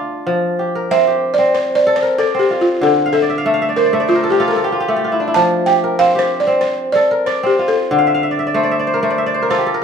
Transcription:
Already playing: kora A3 D4 F4
0.27 kora F3
0.59 kora G4
0.75 kora A#4
0.91 kora C4, balafon E5
1.07 kora G4
1.34 balafon D5
1.39 kora C4
1.55 balafon C5
1.75 balafon D5
1.87 kora A4
1.96 balafon C5
2.02 kora A#4
2.18 balafon A4, kora D5
2.35 kora C4
2.39 balafon G4
2.51 kora F4
2.61 balafon F4
2.81 kora D3, balafon A4
3.06 kora F5
3.13 balafon A4, kora E5
3.22 kora D5
3.30 kora E5
3.38 kora F5
3.46 kora A3 E5
3.54 kora F5
3.62 kora E5
3.69 kora D5
3.76 balafon A#4, kora C5
3.85 kora D5
3.93 kora A3 E5
4.00 kora D5
4.08 balafon F4, kora C5
4.15 kora A#4
4.24 kora A4
4.30 balafon G4, kora G4
4.40 kora F4 A4
4.48 balafon A4, kora A#4
4.56 kora A4
4.64 kora G4
4.72 kora F4
4.80 kora G4
4.88 kora A3 A4
4.96 kora G4
5.04 kora F4
5.12 kora E4
5.20 kora D4
5.28 kora E4
5.34 kora F3, balafon A5
5.66 kora G4, balafon G5
5.84 kora A#4
5.99 kora C4, balafon F5
6.15 kora G4, balafon C5
6.40 balafon D5
6.47 kora C4
6.61 balafon C5
6.92 kora A4, balafon D5
7.11 kora A#4
7.26 balafon C5, kora D5
7.43 kora C4, balafon G4
7.59 kora F4
7.68 balafon A4
7.91 kora D3
7.99 kora F5
8.07 kora E5
8.14 kora F5
8.23 kora E5
8.31 kora D5
8.39 kora E5
8.47 kora D5
8.54 kora A3 C5
8.63 kora D5
8.71 kora E5
8.79 kora D5
8.87 kora C5
8.94 kora A#4
9.03 kora A3 C5
9.10 kora D5
9.18 kora E5
9.26 kora D5
9.34 kora C5
9.42 kora A#4
9.50 kora F4 A4, balafon C5
9.58 kora G4
9.66 kora A4
9.74 kora A#4

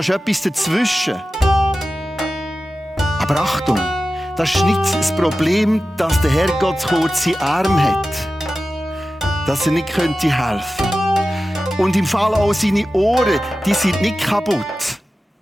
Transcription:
Already playing: bouzouki D4
0.57 bouzouki G4
0.65 bouzouki F#4
1.34 bouzouki A4
1.41 upright bass D2, bouzouki G4, darbuka dum
1.74 bouzouki F#4
1.81 bouzouki D#4
2.19 bouzouki D#4, darbuka tek
2.97 upright bass D2, bouzouki D4, darbuka dum
3.36 bouzouki C4
3.68 bouzouki G4
3.75 bouzouki F#4, darbuka tek
4.35 darbuka ka
4.54 upright bass F#2, bouzouki G4, darbuka dum
4.93 bouzouki D#4
5.31 bouzouki D#4, darbuka tek
6.10 upright bass D2, bouzouki D4, darbuka dum
6.47 bouzouki C4
6.88 bouzouki F#4, darbuka tek
6.96 bouzouki F#4
7.02 bouzouki F#4
7.09 bouzouki F#4
7.17 bouzouki F#4
7.26 bouzouki F#4
7.33 bouzouki F#4
7.40 bouzouki F#4
7.46 bouzouki F#4, darbuka ka
7.65 upright bass D2, bouzouki G4, darbuka dum
8.04 bouzouki D#4
8.41 bouzouki D#4
8.46 bouzouki D4, darbuka tek
8.56 bouzouki D#4
9.21 upright bass D2, bouzouki D4, darbuka dum
9.60 bouzouki C4
9.94 bouzouki G4
9.99 bouzouki F#4, darbuka tek
10.62 darbuka ka
10.79 upright bass F#2, bouzouki G4, darbuka dum
10.84 bouzouki F#4
10.92 bouzouki G4
11.01 darbuka ka
11.16 bouzouki D#4
11.55 bouzouki D4, darbuka tek
11.66 bouzouki C4
11.71 bouzouki D4
11.78 darbuka ka
12.35 upright bass D2, bouzouki D4, darbuka dum
12.75 darbuka ka
12.93 darbuka ka
13.14 bouzouki C4, darbuka tek
13.24 darbuka ka
13.34 darbuka tek
13.43 darbuka ka
13.51 darbuka tek
13.62 darbuka ka
13.71 bouzouki D4, darbuka tek
13.82 darbuka ka
13.92 bouzouki D#4, darbuka dum
14.11 darbuka ka
14.51 bouzouki D4
14.69 darbuka tek

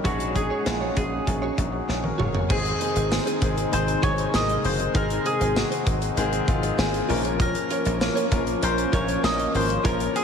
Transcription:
Already playing: analog synth pad C#4
0.04 slap bass A#1, grand piano F#3 C#4 D#4 G#4, analog synth pad G#3 F#4, clean electric guitar F#4 G#4 C#5, mandolin F#4, kick, closed hi-hat
0.20 closed hi-hat
0.35 grand piano F#3 C#4 D#4 G#4, mandolin G#4, kick, closed hi-hat
0.50 clean electric guitar F#4 G#4 C#5
0.66 slap bass A#1, grand piano F#3 C#4 D#4 F4, snare, closed hi-hat
0.81 clean electric guitar F#4 G#4 C#5
0.96 slap bass A#1, grand piano F#3 C#4 D#4 G#4, mandolin G#4, muted clean electric guitar stroke, kick, closed hi-hat
1.12 muted clean electric guitar stroke
1.27 slap bass A#1, grand piano F#3 C#4 D#4 G#4, muted clean electric guitar stroke, kick, closed hi-hat
1.42 clean electric guitar F#4 G#4 C#5
1.58 slap bass A#1, grand piano F#3 C#4 D#4 G#4, muted clean electric guitar stroke, kick, closed hi-hat
1.73 muted clean electric guitar stroke
1.88 slap bass A#1, grand piano C#5, muted clean electric guitar stroke, snare
2.03 grand piano A#4, muted clean electric guitar stroke, high tom
2.18 slap bass F#1, clean electric guitar F#4 G#4 C#5, mid tom
2.34 clean electric guitar F#4 G#4 C#5, grand piano G#4, floor tom
2.49 slap bass G#1, analog synth pad C3 G#3 D#4, grand piano D#3 G#3 C4 G#4, clean electric guitar D#4 G#4 C5, mandolin G#4, kick, crash
2.65 muted clean electric guitar stroke, closed hi-hat
2.80 grand piano D#3 G#3 C4 G#4, clean electric guitar D#4 G#4 C5, closed hi-hat
2.95 slap bass G#1, clean electric guitar D#4 G#4 C5, closed hi-hat
3.11 grand piano D#3 G#3 C4 G#4, muted clean electric guitar stroke, snare, tambourine
3.26 clean electric guitar D#4 G#4 C5, closed hi-hat
3.41 slap bass G#1, grand piano D#3 G#3 C4 G#4, clean electric guitar D#4 G#4 C5, kick, closed hi-hat
3.57 muted clean electric guitar stroke, closed hi-hat
3.72 slap bass G#1, grand piano D#3 G#3 C4 G#4, mandolin C5, muted clean electric guitar stroke, closed hi-hat
3.87 muted clean electric guitar stroke, closed hi-hat
4.02 slap bass G#1, grand piano D#3 G#3 C4 G#4, clean electric guitar D#4 G#4 C5, mandolin C#5, kick, closed hi-hat
4.17 clean electric guitar D#4 G#4 C5, closed hi-hat
4.33 slap bass G#1, grand piano D#3 G#3 C4 A#4, mandolin D#5, snare, tambourine
4.48 muted clean electric guitar stroke, closed hi-hat
4.64 slap bass F#1, grand piano D#3 G#3 C4 G#4, mandolin C5, open hi-hat
4.79 muted clean electric guitar stroke, closed hi-hat
4.94 slap bass G#1, grand piano D#3 G#3 C4 G#4, clean electric guitar D#4 G#4 C5, mandolin A#4, kick, closed hi-hat
5.10 closed hi-hat
5.25 grand piano D#3 G#3 C4 G#4, mandolin G#4, muted clean electric guitar stroke, closed hi-hat
5.41 slap bass G#1, clean electric guitar D#4 G#4 C5, closed hi-hat
5.56 grand piano D#3 G#3 C4 F#4, snare, tambourine
5.71 clean electric guitar D#4 G#4 C5, closed hi-hat
5.86 slap bass G#1, grand piano D#3 G#3 C4 G#4, muted clean electric guitar stroke, kick, closed hi-hat
6.02 muted clean electric guitar stroke, closed hi-hat
6.17 slap bass G#1, grand piano D#3 G#3 C4 G#4, muted clean electric guitar stroke, closed hi-hat
6.32 muted clean electric guitar stroke, closed hi-hat
6.47 slap bass G#1, grand piano D#3 G#3 C4 F4, kick, closed hi-hat
6.63 muted clean electric guitar stroke, closed hi-hat
6.78 slap bass G#1, grand piano D#3 G#3 C4 G#4, muted clean electric guitar stroke, snare, tambourine
6.94 muted clean electric guitar stroke, closed hi-hat
7.08 slap bass A#1, grand piano F3 A#3 C#4 A#4, analog synth pad F3 A#3 C#4, clean electric guitar F4 A#4 C#5, open hi-hat
7.24 clean electric guitar F4 A#4 C#5, closed hi-hat
7.40 clean electric guitar F4 A#4 C#5, mandolin A#4, kick, closed hi-hat
7.55 muted clean electric guitar stroke, closed hi-hat
7.70 grand piano F3 A#3 C#4 A#4, clean electric guitar F4 A#4 C#5, closed hi-hat
7.85 slap bass A#1, clean electric guitar F4 A#4 C#5, closed hi-hat
8.01 grand piano F3 A#3 C#4 A#4, muted clean electric guitar stroke, snare, tambourine
8.16 clean electric guitar F4 A#4 C#5, closed hi-hat
8.31 slap bass A#1, grand piano F3 A#3 C#4 A#4, clean electric guitar F4 A#4 C#5, kick, closed hi-hat
8.47 muted clean electric guitar stroke, closed hi-hat
8.62 slap bass A#1, grand piano F3 A#3 C#4 A#4, mandolin C5, muted clean electric guitar stroke, closed hi-hat
8.77 muted clean electric guitar stroke, closed hi-hat
8.92 slap bass A#1, grand piano F3 A#3 C#4 A#4, clean electric guitar F4 A#4 C#5, mandolin C#5, kick, closed hi-hat
9.07 clean electric guitar F4 A#4 C#5, closed hi-hat
9.23 slap bass A#1, grand piano F3 A#3 C#4 C#5, mandolin D#5, muted clean electric guitar stroke, snare, tambourine
9.38 muted clean electric guitar stroke, closed hi-hat
9.54 slap bass G#1, grand piano F3 A#3 C#4 A#4, mandolin C5, open hi-hat
9.69 muted clean electric guitar stroke, closed hi-hat
9.84 slap bass A#1, grand piano F3 A#3 C#4 A#4, clean electric guitar F4 A#4 C#5, mandolin A#4, kick, closed hi-hat
10.00 closed hi-hat
10.15 grand piano F3 A#3 C#4 A#4, mandolin G#4, muted clean electric guitar stroke, closed hi-hat

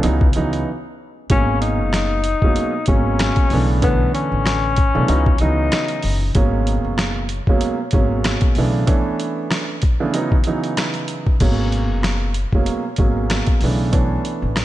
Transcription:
0.03 upright bass C#2, grand piano C#3 E3 F#3 B3 D#4, closed hi-hat
0.21 kick
0.33 upright bass C#2, grand piano C#3 E3 F#3 B3 D#4, closed hi-hat
0.53 closed hi-hat
1.30 upright bass G#1, grand piano B2 F#3 G#3 A#3 C#4, tenor saxophone C#4, kick, closed hi-hat
1.61 tenor saxophone D#4, closed hi-hat
1.79 upright bass F#1
1.93 cross-stick, snare, closed hi-hat
2.24 closed hi-hat
2.42 upright bass F#1, grand piano B2 F#3 G#3 A#3 C#4, kick
2.56 closed hi-hat
2.86 upright bass G#1, grand piano B2 F#3 G#3 A#3 C#4, tenor saxophone C#4, kick, closed hi-hat
3.19 cross-stick, snare, closed hi-hat
3.36 kick, closed hi-hat
3.50 upright bass B1, grand piano C#3 E3 A3 B3 D4, open hi-hat
3.82 grand piano D3 E3 A3 B3 C#4, tenor saxophone B3, kick, closed hi-hat
4.15 tenor saxophone C#4, closed hi-hat
4.32 upright bass A1
4.46 cross-stick, snare, closed hi-hat
4.76 kick, closed hi-hat
4.95 upright bass B1, grand piano C#3 E3 A3 B3 D4
5.08 upright bass C#2, grand piano C#3 E3 F#3 B3 D#4, closed hi-hat
5.26 kick
5.38 upright bass C#2, grand piano C#3 E3 F#3 B3 D#4, tenor saxophone D#4, closed hi-hat
5.72 cross-stick, snare, closed hi-hat
5.88 closed hi-hat
6.03 upright bass F#1, open hi-hat
6.35 upright bass G#1, grand piano B2 F#3 G#3 A#3 C#4, kick, closed hi-hat
6.67 closed hi-hat
6.84 upright bass F#1
6.98 cross-stick, snare, closed hi-hat
7.29 closed hi-hat
7.47 upright bass F#1, grand piano B2 F#3 G#3 A#3 C#4, kick
7.61 closed hi-hat
7.91 upright bass G#1, grand piano B2 F#3 G#3 A#3 C#4, kick, closed hi-hat
8.24 cross-stick, snare, closed hi-hat
8.41 kick, closed hi-hat
8.55 upright bass B1, grand piano C#3 E3 A3 B3 D4, open hi-hat
8.87 grand piano E3 A3 B3 C#4 D4, kick, closed hi-hat
9.20 closed hi-hat
9.51 cross-stick, snare, closed hi-hat
9.82 kick, closed hi-hat
10.00 grand piano C#3 E3 A3 B3 D4
10.14 grand piano C#3 E3 F#3 B3 D#4, closed hi-hat
10.32 kick
10.44 grand piano C#3 E3 F#3 B3 D#4, closed hi-hat
10.64 closed hi-hat
10.77 cross-stick, snare, closed hi-hat
10.94 closed hi-hat
11.08 closed hi-hat
11.27 kick
11.40 upright bass G#1, grand piano B2 F#3 G#3 A#3 C#4, kick, closed hi-hat, crash
11.72 closed hi-hat
11.90 upright bass F#1
12.03 cross-stick, snare, closed hi-hat
12.34 closed hi-hat
12.53 upright bass F#1, grand piano B2 F#3 G#3 A#3 C#4, kick
12.66 closed hi-hat
12.96 upright bass G#1, grand piano B2 F#3 G#3 A#3 C#4, kick, closed hi-hat
13.30 cross-stick, snare, closed hi-hat
13.47 kick, closed hi-hat
13.61 upright bass B1, grand piano C#3 E3 A3 B3 D4, open hi-hat
13.92 grand piano E3 A3 B3 C#4 D4, kick, closed hi-hat
14.25 closed hi-hat
14.42 upright bass A1
14.56 cross-stick, snare, closed hi-hat

